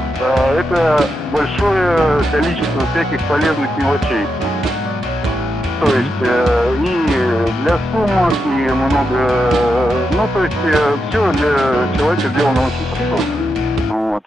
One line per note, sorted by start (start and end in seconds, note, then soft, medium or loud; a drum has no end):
0.00 0.10 C#2 medium
0.00 0.10 E2 medium
0.00 0.10 B2 loud
0.00 0.17 E5 medium
0.13 0.34 E2 medium
0.13 0.34 B2 medium
0.13 ride medium
0.20 0.38 C#5 medium
0.36 0.71 E1 medium
0.36 0.71 E2 medium
0.36 0.71 B2 medium
0.36 1.56 D5 medium
0.36 kick loud
0.36 ride medium
0.74 0.95 B1 medium
0.74 0.95 E2 medium
0.74 0.95 B2 medium
0.74 ride medium
0.96 1.32 D2 medium
0.96 1.32 E2 medium
0.96 1.32 C#3 medium
0.96 snare loud
0.96 ride medium
1.35 1.56 B1 medium
1.35 1.56 E2 medium
1.35 1.56 B2 medium
1.35 ride medium
1.58 1.93 G#1 medium
1.58 1.93 E2 medium
1.58 1.93 C#3 medium
1.58 kick loud
1.58 ride medium
1.96 2.17 B1 medium
1.96 2.17 E2 medium
1.96 2.17 C#3 medium
1.96 2.17 F#3 medium
1.96 2.17 G#3 medium
1.96 2.17 B3 medium
1.96 2.18 D4 medium
1.96 2.02 F#5 medium
1.96 ride medium
2.01 2.20 G5 loud
2.18 2.54 C#2 medium
2.18 2.54 E2 medium
2.18 2.54 B2 medium
2.18 2.40 F#5 medium
2.18 kick medium
2.18 snare medium
2.41 2.60 E5 medium
2.41 snare medium
2.57 2.78 A#1 medium
2.57 2.78 E2 medium
2.57 2.78 B2 medium
2.57 2.78 F#3 medium
2.57 2.78 A3 medium
2.57 2.79 C#4 medium
2.57 2.79 D#4 medium
2.62 2.81 C#5 medium
2.62 snare loud
2.79 3.15 B1 medium
2.79 3.15 B2 medium
2.79 3.15 F#3 loud
2.79 3.01 G#5 medium
2.79 kick loud
2.79 ride medium
2.79 crash medium
3.02 3.21 F#5 medium
3.18 3.40 F#2 medium
3.18 3.39 B2 medium
3.18 3.39 F#3 medium
3.18 ride medium
3.22 3.42 D5 medium
3.40 3.76 A2 medium
3.40 3.76 B2 medium
3.40 3.76 G#3 medium
3.40 3.62 C#5 medium
3.40 snare loud
3.40 ride medium
3.59 3.66 G5 medium
3.64 3.82 G#5 medium
3.80 4.00 F#2 medium
3.80 4.00 B2 medium
3.80 4.00 F#3 medium
3.80 ride medium
3.84 4.03 F#5 medium
4.01 4.37 D#2 medium
4.01 4.37 B2 medium
4.01 4.37 G#3 medium
4.01 4.23 D5 loud
4.01 kick loud
4.01 ride medium
4.25 4.43 C#5 medium
4.39 4.61 F#2 medium
4.39 4.61 B2 medium
4.39 4.60 F#3 medium
4.39 4.61 G#3 medium
4.39 4.61 A3 medium
4.39 4.61 C#4 medium
4.39 4.61 D#4 medium
4.39 ride medium
4.45 4.64 G#5 medium
4.63 4.98 G#2 medium
4.63 4.98 B2 medium
4.63 4.98 F#3 medium
4.63 4.84 F#5 medium
4.63 kick medium
4.63 snare loud
4.63 ride medium
4.85 5.04 D5 medium
5.02 5.22 B1 medium
5.02 5.22 B2 medium
5.02 5.22 F#3 medium
5.02 5.25 C#5 medium
5.02 ride medium
5.23 5.59 A1 medium
5.23 5.59 A2 medium
5.23 5.60 E3 medium
5.23 6.16 G3 medium
5.23 6.16 B3 medium
5.23 6.16 C#4 medium
5.23 6.17 E4 medium
5.23 6.44 C#5 medium
5.23 kick loud
5.23 ride medium
5.63 5.83 E2 medium
5.63 5.83 A2 medium
5.63 5.83 E3 medium
5.63 ride medium
5.85 6.20 G2 loud
5.85 6.20 A2 medium
5.85 6.21 F#3 medium
5.85 snare loud
5.85 ride medium
6.23 6.44 E2 medium
6.23 6.44 A2 medium
6.23 6.44 E3 medium
6.23 6.44 G3 medium
6.23 6.44 B3 medium
6.23 6.44 C#4 medium
6.23 6.45 E4 medium
6.23 ride medium
6.46 6.81 C#2 loud
6.46 6.81 A2 medium
6.46 6.82 F#3 medium
6.46 kick loud
6.46 ride medium
6.85 7.05 E2 medium
6.85 7.05 A2 medium
6.85 7.06 F#3 medium
6.85 ride medium
7.07 7.42 F#2 loud
7.07 7.42 A2 medium
7.07 7.42 E3 medium
7.07 kick medium
7.07 snare loud
7.07 ride medium
7.46 7.66 A2 medium
7.46 7.66 E3 medium
7.46 ride medium
7.68 8.03 E1 loud
7.68 8.03 E2 medium
7.68 8.04 B2 medium
7.68 kick loud
7.68 ride medium
8.07 8.27 B1 medium
8.07 8.27 E2 medium
8.07 8.27 B2 medium
8.07 ride medium
8.11 8.30 E6 medium
8.29 8.63 D2 medium
8.29 8.64 E2 loud
8.29 8.64 C#3 medium
8.29 8.64 G#3 medium
8.29 8.64 B3 medium
8.29 8.64 D4 medium
8.29 8.65 F#4 medium
8.29 8.50 C#6 medium
8.29 snare loud
8.29 ride medium
8.51 8.70 B5 medium
8.68 8.88 B1 medium
8.68 8.88 E2 medium
8.68 8.88 B2 medium
8.68 ride medium
8.72 8.91 C#6 medium
8.90 9.25 G#1 medium
8.90 9.25 E2 medium
8.90 9.25 C#3 medium
8.90 9.25 G#3 medium
8.90 9.25 B3 medium
8.90 9.26 D4 medium
8.90 9.26 F#4 medium
8.90 9.11 B5 loud
8.90 kick loud
8.90 ride medium
9.12 9.31 G#5 loud
9.29 9.49 B1 medium
9.29 9.49 E2 medium
9.29 9.49 C#3 medium
9.29 ride medium
9.33 9.52 F#5 loud
9.51 9.86 C#2 medium
9.51 9.86 E2 loud
9.51 9.87 B2 loud
9.51 9.72 G#5 loud
9.51 kick medium
9.51 snare loud
9.51 ride medium
9.75 9.93 F#5 loud
9.90 10.10 E2 medium
9.90 10.10 B2 medium
9.90 ride medium
9.95 10.13 C#5 loud
10.11 10.47 B1 medium
10.11 10.47 B2 medium
10.11 10.47 F#3 medium
10.11 kick loud
10.11 ride medium
10.15 10.33 B4 medium
10.36 10.54 C#5 medium
10.50 10.71 F#2 medium
10.50 10.71 B2 medium
10.50 10.71 F#3 medium
10.50 ride medium
10.55 11.72 D#4 medium
10.55 11.73 B4 medium
10.72 11.08 A2 loud
10.72 11.08 B2 medium
10.72 11.08 G#3 loud
10.72 snare loud
10.72 ride medium
11.11 11.32 F#2 loud
11.11 11.31 B2 medium
11.11 11.31 F#3 loud
11.11 ride medium
11.33 11.68 D#2 loud
11.33 11.69 B2 medium
11.33 11.69 G#3 medium
11.33 kick loud
11.33 snare medium
11.56 snare medium
11.72 11.92 F#2 loud
11.72 11.92 B2 medium
11.72 11.93 G#3 medium
11.72 11.92 A3 medium
11.72 11.93 C#4 medium
11.72 11.93 D#4 medium
11.72 11.93 F#4 medium
11.94 12.29 G#2 loud
11.94 12.29 B2 medium
11.94 12.30 F#3 medium
11.94 kick medium
11.94 snare medium
12.18 snare loud
12.33 12.54 E2 medium
12.33 12.53 B2 medium
12.33 12.54 F#3 medium
12.33 12.54 G#3 medium
12.33 12.54 B3 medium
12.33 12.54 D4 medium
12.33 12.55 G#4 medium
12.33 snare medium
12.56 12.90 E1 medium
12.56 12.91 E2 medium
12.56 12.91 B2 medium
12.56 kick loud
12.56 crash loud
12.94 13.14 B1 medium
12.94 13.14 E2 medium
12.94 13.15 B2 medium
12.94 ride medium
12.99 13.18 B3 loud
13.16 13.51 D2 medium
13.16 13.51 E2 medium
13.16 13.52 C#3 medium
13.16 13.39 D4 medium
13.16 snare loud
13.16 ride medium
13.39 13.94 E4 medium
13.55 13.75 B1 medium
13.55 13.75 E2 medium
13.55 13.75 B2 medium
13.55 ride medium
13.77 13.94 G#1 medium
13.77 13.94 E2 medium
13.77 13.94 C#3 medium
13.77 kick loud
13.77 ride medium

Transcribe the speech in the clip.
А, это большое количество всяких полезных мелочей. То mm-hmm. есть э, и для сумок, и много... Ну, то есть э, все для человека сделано очень хорошо. Вот.